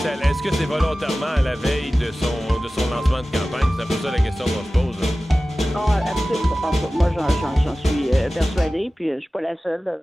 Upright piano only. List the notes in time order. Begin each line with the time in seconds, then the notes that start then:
Already playing: A5
0.22 B5
0.80 D6
2.49 C6
2.94 C6
3.62 D6
4.06 G5
5.30 F#5
6.01 A5
6.12 B5
6.40 B5
6.56 B5
6.67 G5
6.95 A5
7.24 B5
7.41 A5
7.53 F#5
8.57 G5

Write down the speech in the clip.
c'est est-ce que c'est volontairement à la veille de son de son lancement de campagne? C'est un peu ça la question qu'on se pose. là. Ah, absolument. En tout cas, moi, j'en, suis euh, persuadée, puis euh, je suis pas la seule.